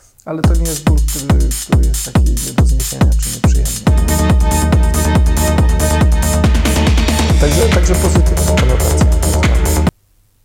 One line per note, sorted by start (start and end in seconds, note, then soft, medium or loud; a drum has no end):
0.44 kick loud
0.44 closed hi-hat medium
0.55 closed hi-hat medium
0.65 open hi-hat loud
0.76 closed hi-hat medium
0.87 kick loud
0.87 closed hi-hat medium
0.98 closed hi-hat medium
1.08 open hi-hat medium
1.19 closed hi-hat medium
1.30 kick loud
1.30 closed hi-hat medium
1.40 closed hi-hat medium
1.51 open hi-hat medium
1.62 closed hi-hat medium
1.72 kick loud
1.72 closed hi-hat medium
1.83 closed hi-hat medium
1.94 open hi-hat loud
2.05 closed hi-hat medium
2.15 kick loud
2.15 closed hi-hat medium
2.26 closed hi-hat medium
2.37 open hi-hat loud
2.48 closed hi-hat medium
2.58 kick loud
2.58 closed hi-hat medium
2.69 closed hi-hat medium
2.80 open hi-hat loud
2.91 closed hi-hat medium
3.01 kick loud
3.01 closed hi-hat medium
3.12 closed hi-hat medium
3.23 open hi-hat loud
3.33 closed hi-hat medium
3.44 kick loud
3.44 closed hi-hat medium
3.55 closed hi-hat medium
3.65 open hi-hat loud
3.76 closed hi-hat medium
3.87 4.02 F#3 medium
3.87 4.02 D#4 medium
3.87 4.02 A4 medium
3.87 4.02 D#5 medium
3.87 kick loud
3.87 closed hi-hat medium
3.97 4.06 D#2 medium
3.97 closed hi-hat medium
4.08 4.17 D#2 loud
4.08 4.16 F#3 medium
4.08 4.16 D#4 medium
4.08 4.16 A4 medium
4.08 4.16 D#5 medium
4.08 open hi-hat loud
4.19 4.28 D#2 medium
4.19 4.34 F#3 medium
4.19 4.34 D#4 medium
4.19 4.34 A4 medium
4.19 4.34 D#5 medium
4.19 closed hi-hat medium
4.30 kick loud
4.30 closed hi-hat medium
4.40 4.49 C#2 medium
4.40 4.55 F#3 medium
4.40 4.55 D#4 medium
4.40 4.55 A4 medium
4.40 4.55 D#5 medium
4.40 closed hi-hat medium
4.51 4.60 D#2 medium
4.51 open hi-hat loud
4.62 4.71 D#2 medium
4.62 closed hi-hat medium
4.72 4.88 F#3 medium
4.72 4.88 D#4 medium
4.72 4.88 A4 medium
4.72 4.88 D#5 medium
4.72 kick loud
4.72 closed hi-hat medium
4.83 4.92 D#2 medium
4.83 closed hi-hat medium
4.94 5.03 D#2 loud
4.94 5.01 F#3 medium
4.94 5.01 D#4 medium
4.94 5.01 A4 medium
4.94 5.01 D#5 medium
4.94 open hi-hat loud
5.04 5.13 D#2 medium
5.04 5.20 F#3 medium
5.04 5.19 D#4 medium
5.04 5.20 A4 medium
5.04 5.20 D#5 medium
5.04 closed hi-hat medium
5.15 kick loud
5.15 closed hi-hat medium
5.26 5.35 D#2 medium
5.26 5.34 F#3 medium
5.26 5.34 D#4 medium
5.26 5.34 A4 medium
5.26 5.34 D#5 medium
5.26 closed hi-hat medium
5.37 5.46 D#2 loud
5.37 5.52 F#3 medium
5.37 5.52 D#4 medium
5.37 5.52 A4 medium
5.37 5.52 D#5 medium
5.37 open hi-hat loud
5.47 5.56 D#2 medium
5.47 closed hi-hat medium
5.58 5.73 F#3 medium
5.58 5.73 D#4 medium
5.58 5.73 A4 medium
5.58 5.73 D#5 medium
5.58 kick loud
5.58 closed hi-hat medium
5.69 5.78 D#2 medium
5.69 closed hi-hat medium
5.79 5.88 D#2 loud
5.79 5.87 F#3 medium
5.79 5.87 D#4 medium
5.79 5.87 A4 medium
5.79 5.87 D#5 medium
5.79 open hi-hat loud
5.90 5.99 D#2 medium
5.90 6.05 F#3 medium
5.90 6.05 D#4 medium
5.90 6.05 A4 medium
5.90 6.05 D#5 medium
5.90 closed hi-hat medium
6.01 kick loud
6.01 closed hi-hat medium
6.12 6.21 C#2 medium
6.12 6.27 F#3 medium
6.12 6.27 D#4 medium
6.12 6.27 A4 medium
6.12 6.27 D#5 medium
6.12 closed hi-hat medium
6.22 6.31 D#2 loud
6.22 open hi-hat loud
6.33 6.42 D#2 medium
6.33 closed hi-hat medium
6.44 6.59 F#3 medium
6.44 6.59 D#4 medium
6.44 6.59 A4 medium
6.44 6.59 D#5 medium
6.44 kick loud
6.44 snare medium
6.44 closed hi-hat medium
6.44 reverse cymbal medium
6.55 6.63 D#2 medium
6.55 snare medium
6.55 closed hi-hat medium
6.65 6.74 C#2 medium
6.65 6.73 F#3 medium
6.65 6.73 D#4 medium
6.65 6.73 A4 medium
6.65 6.73 D#5 medium
6.65 snare medium
6.65 open hi-hat loud
6.76 6.85 D#2 medium
6.76 6.91 F#3 medium
6.76 6.91 D#4 medium
6.76 6.91 A4 medium
6.76 6.91 D#5 medium
6.76 snare medium
6.76 closed hi-hat medium
6.87 kick loud
6.87 snare medium
6.87 closed hi-hat medium
6.97 7.06 D#2 medium
6.97 7.05 F#3 medium
6.97 7.05 D#4 medium
6.97 7.05 A4 medium
6.97 7.05 D#5 medium
6.97 snare medium
6.97 closed hi-hat medium
7.08 7.17 D#2 loud
7.08 7.23 F#3 medium
7.08 7.23 D#4 medium
7.08 7.23 A4 medium
7.08 7.23 D#5 medium
7.08 snare medium
7.08 open hi-hat loud
7.19 7.28 D#2 medium
7.19 snare medium
7.19 closed hi-hat medium
7.30 7.45 F#3 medium
7.30 7.45 D#4 medium
7.30 7.45 A4 medium
7.30 7.45 D#5 medium
7.30 kick loud
7.30 closed hi-hat medium
7.30 crash loud
7.40 7.49 D#2 medium
7.40 closed hi-hat medium
7.51 7.60 D#2 loud
7.51 7.59 F#3 medium
7.51 7.59 D#4 medium
7.51 7.59 A4 medium
7.51 7.59 D#5 medium
7.51 open hi-hat loud
7.62 7.71 D#2 medium
7.62 7.77 F#3 medium
7.62 7.77 D#4 medium
7.62 7.77 A4 medium
7.62 7.77 D#5 medium
7.62 closed hi-hat medium
7.72 kick loud
7.72 clap loud
7.72 closed hi-hat medium
7.83 7.92 C#2 medium
7.83 7.98 F#3 medium
7.83 7.98 D#4 medium
7.83 7.98 A4 medium
7.83 7.98 D#5 medium
7.83 closed hi-hat medium
7.94 8.03 D#2 medium
7.94 open hi-hat loud
8.05 8.13 D#2 medium
8.05 closed hi-hat medium
8.15 8.30 F#3 medium
8.15 8.30 D#4 medium
8.15 8.30 A4 medium
8.15 8.30 D#5 medium
8.15 kick loud
8.15 closed hi-hat medium
8.26 8.35 D#2 medium
8.26 closed hi-hat medium
8.37 8.46 D#2 loud
8.37 8.44 F#3 medium
8.37 8.44 D#4 medium
8.37 8.44 A4 medium
8.37 8.44 D#5 medium
8.37 open hi-hat loud
8.47 8.56 D#2 medium
8.47 8.62 F#3 medium
8.47 8.62 D#4 medium
8.47 8.62 A4 medium
8.47 8.62 D#5 medium
8.47 closed hi-hat medium
8.58 kick loud
8.58 clap loud
8.58 closed hi-hat medium
8.69 8.78 D#2 medium
8.69 8.76 F#3 medium
8.69 8.76 D#4 medium
8.69 8.76 A4 medium
8.69 8.76 D#5 medium
8.69 closed hi-hat medium
8.80 8.88 D#2 loud
8.80 8.95 F#3 medium
8.80 8.95 D#4 medium
8.80 8.95 A4 medium
8.80 8.95 D#5 medium
8.80 open hi-hat loud
8.90 8.99 D#2 medium
8.90 closed hi-hat medium
9.01 9.16 F#3 medium
9.01 9.16 D#4 medium
9.01 9.16 A4 medium
9.01 9.16 D#5 medium
9.01 kick loud
9.01 closed hi-hat medium
9.12 9.21 D#2 medium
9.12 closed hi-hat medium
9.22 9.31 D#2 loud
9.22 9.30 F#3 medium
9.22 9.30 D#4 medium
9.22 9.30 A4 medium
9.22 9.30 D#5 medium
9.22 open hi-hat loud
9.33 9.42 D#2 medium
9.33 9.48 F#3 medium
9.33 9.48 D#4 medium
9.33 9.48 A4 medium
9.33 9.48 D#5 medium
9.33 closed hi-hat medium
9.44 kick loud
9.44 clap loud
9.44 closed hi-hat medium
9.54 9.63 C#2 medium
9.54 9.70 F#3 medium
9.54 9.70 D#4 medium
9.54 9.70 A4 medium
9.54 9.69 D#5 medium
9.54 closed hi-hat medium
9.65 9.74 D#2 loud
9.65 open hi-hat loud
9.76 9.85 D#2 medium
9.76 closed hi-hat medium